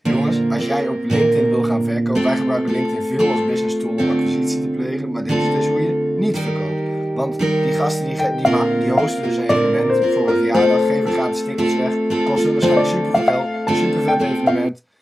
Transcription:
X:1
M:4/4
L:1/16
Q:"Swing 16ths" 1/4=114
K:Bb
V:1 name="Upright piano"
z16 | z16 | z16 | z12 z2 g2 |
f4 f4 d3 c3 B2 | c4 A8- A2 z2 | c d3 f f3 a3 g3 f2 |]
V:2 name="Steel-string acoustic guitar"
[B,,D,B,CFB]4 [B,CFB]4 [B,,D,B,CFB]8 | [A,CFA]4 [A,CFA]4 [A,CFA]6 [D,A,CFA]2- | [D,A,CFA]8 [D,A,CFA]8 | [E,G,EGB]8 [E,G,EGB]8 |
[B,,D,B,CFB]4 [B,CFB]2 [B,CFB]2 [B,,D,B,CFB]4 [B,CFB]2 [B,CFB]2 | [A,CFA]4 [A,CFA]4 [A,CFA]4 [A,CFA]2 [CFA]2 | [D,A,CFA]4 [A,CFA]4 [D,A,CFA]4 [A,CFA]2 [CFA]2 |]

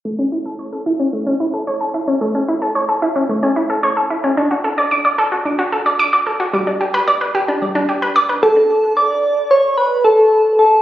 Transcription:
X:1
M:4/4
L:1/16
Q:1/4=111
K:Amix
V:1 name="Soft synth lead"
z16 | z16 | z16 | z12 z2 A2- |
A2 d4 c2 B2 A4 A2 |]
V:2 name="Synth arpeggio sound"
A, C E A c A E C A, C E A c A E C | A, C E A c A E C A, C E A c A E C | D F A d d' d A F D F A d d' d A F | G, D G B d B G D G, D G B d B G D |
z16 |]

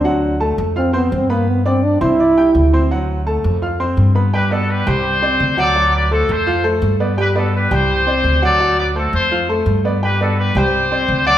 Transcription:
X:1
M:4/4
L:1/8
Q:1/4=169
K:G
V:1 name="Trumpet section"
z8 | z8 | z8 | [GB] [FA] [GB] [Gc]4 [Ad]- |
[Ad] [Bd] [FA] [Ac]2 z3 | [GB] [FA] [GB] [Gc]4 [Ad]- | [Ad] [Bd] [FA] [Ac]2 z3 | [GB] [FA] [GB] [Gc]4 [Ad] |]
V:2 name="Upright piano"
[F,Ff]2 [A,Aa]2 [=F=f=f'] [Ccc']2 [B,Bb]- | [B,Bb] [Ddd']2 [Ccc'] [Ddd'] [Ggg']2 [Ccc'] | [F,Ff]2 [A,Aa]2 [=F=f=f'] [Ccc']2 [B,Bb] | [G,Gg] [B,Bd]2 [G,Gg]2 [Ccd]2 [F,Ff] |
[F,Ff]2 [A,Ac]2 [=F,=F=f] [A,Ac]2 [B,Bd] | [G,Gg] [B,Bd]2 [G,Gg]2 [Ccd]2 [F,Ff] | [F,Ff]2 [A,Ac]2 [=F,=F=f] [A,Ac]2 [B,Bd] | [G,Gg] [B,Bd]2 [G,Gg]2 [Ccd]2 [F,Ff] |]
V:3 name="Trombone"
D2 z2 C B, C _B, | B, C D E4- E | z8 | z8 |
z8 | z8 | z8 | z8 |]
V:4 name="Upright bass" clef=bass
D,,3 =F,,3 G,,2- | G,,3 C,,3 D,,2- | D,,3 =F,,3 G,,2- | G,,3 C,,3 D,,2- |
D,,3 =F,,3 G,,2- | G,,3 C,,3 D,,2- | D,,3 =F,,3 G,,2- | G,,3 C,,3 D,,2 |]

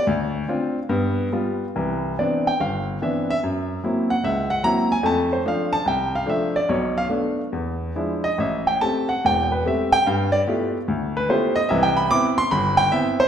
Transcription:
X:1
M:4/4
L:1/8
Q:"Swing" 1/4=145
K:G
V:1 name="Grand piano"
z8 | [K:C] z2 d g f2 e e | z3 ^f e f ^a _a | a c f a g f e d |
^c f z4 z _e | e g a ^f g B e g | f d z3 B c _e | (3e g b d' c' b g e c |]
V:2 name="Grand piano"
D,,2 [CD=F] z [G,,B,]2 [G,B,F] z | [K:C] [C,,E,]2 [E,B,CD] z G,,,2 [E,B,CD] z | ^F,,2 [^F,^A,^B,E] z ^C,,2 [F,A,B,E] z | [F,,A,]2 [F,A,D] z C,,2 [F,A,D] z |
[B,,,B,,]2 [A,B,D] z E,,2 [F,^G,DE] z | A,,,2 [A,CG] z [E,,,E,,]2 [A,CG] z | G,,2 [A,B,EFG] z D,,2 [A,B,EFG] z | [C,,E,]2 [B,CE] z G,,,2 [B,CE] z |]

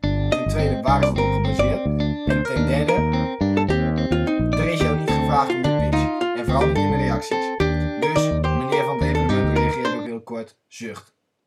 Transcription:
X:1
M:9/8
L:1/16
Q:3/8=71
K:Eblyd
V:1 name="Hollow-body jazz guitar"
z2 e4- e d B2 z d4- d c B- | B z B4- B A G3 F E4 G2 | A3 F D2 E2 F3 G A4 A2 | G3 B d2 c2 B3 A G2 B2 c2 |]
V:2 name="Clean electric guitar"
D4 C2 D2 C2 C4 D4 | D4 C2 D2 C2 C4 d4 | C4 D2 F4 C2 D4 C2 | D4 E2 G4 D2 E4 D2 |]
V:3 name="Fretless electric bass" clef=bass
G,,,2 z G,,,2 z C,,2 G,,,3 G,,, z D,,2 z D,, z | E,,2 z E,,2 z G,,2 E,,3 E,, z B,,,2 z E,, z | D,,2 z2 D, D,,2 z3 D,,2 G,, C,,2 z3 | E,,2 z2 E, E,,2 z3 E,,2 G,, D,,2 z3 |]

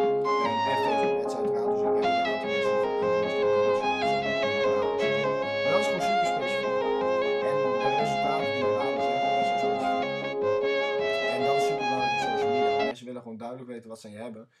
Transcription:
X:1
M:5/8
L:1/16
Q:1/4=151
K:Fm
V:1 name="Violin"
z2 c'2 b4 a2 | z8 z2 | f2 =e2 d2 c2 B2 | c2 d2 c4 a2 |
f2 =e2 d2 c2 B3/2 e/2 | d2 c2 d6 | f4 d2 c2 B2 | c2 d2 c4 a2 |
f4 d2 c2 d2 | f8 f2 | d2 d2 c2 d4 | =e4 f4 a2 |
a2 g2 f4 =e2 |]
V:2 name="Hammered dulcimer"
z2 [A,DFA]2 z2 [A,DFA]2 [A,DFA]2 | z2 [A,CFA]2 z2 [A,CFA]2 [A,CFA]2 | z2 [A,CFA]2 z2 [A,CFA]2 [A,CFA]2 | z2 [A,CFA]2 z2 [A,CFA]2 [A,CFA]2 |
z2 [A,DFA]2 z2 [A,DFA]2 [A,DFA]2 | z2 [A,DFA]2 z2 [A,DFA]2 [A,DFA]2 | z2 [A,CFA]2 z2 [A,CFA]2 [A,CFA]2 | z2 [A,CFA]2 z2 [A,CFA]2 [A,CFA]2 |
z2 [A,DFA]2 z2 [A,DFA]2 [A,DFA]2 | z2 [A,CFA]2 z2 [A,CFA]2 [A,CFA]2 | z2 [A,DFA]2 z2 [A,DFA]2 [A,DFA]2 | z2 [A,CFA]2 z2 [A,CFA]2 [A,CFA]2 |
z2 [A,DFA]2 z2 [A,DFA]2 [A,DFA]2 |]
V:3 name="Upright bass" clef=bass
D,,2 z2 A,,,6 | F,,2 z2 C,,6 | F,,4 C,,6 | F,,4 C,,6 |
D,,4 A,,,6 | D,,4 A,,,6 | F,,4 C,,6 | F,,4 C,,6 |
D,,4 A,,,6 | F,,4 C,,6 | D,,4 A,,,2 z4 | F,,4 C,,2 z4 |
D,,4 A,,,2 z4 |]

